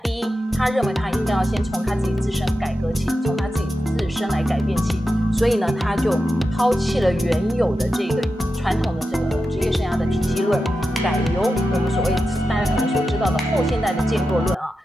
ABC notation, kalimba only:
X:1
M:4/4
L:1/16
Q:"Swing 16ths" 1/4=99
K:Em
V:1 name="Kalimba"
z A, z3 G E, B, A, z2 A, G G z2 | A, z3 C A z F,2 E z A, A, B, z F, | z A, z3 G E, C A, z2 A, G G z2 | A, z3 B, A z F,2 E z B, E A z F |
z A, z3 G E, B, A, z2 A, G G z2 | A, z3 C A z F,2 E z A, A, B, z F, |]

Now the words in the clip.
第一，他认为他应该要先从他自己自身改革起，从他自己自身来改变起。所以呢，他就抛弃了原有的这个传统的这个职业生涯的体系论，改由我们所谓大家可能所知道的后现代的建构论啊，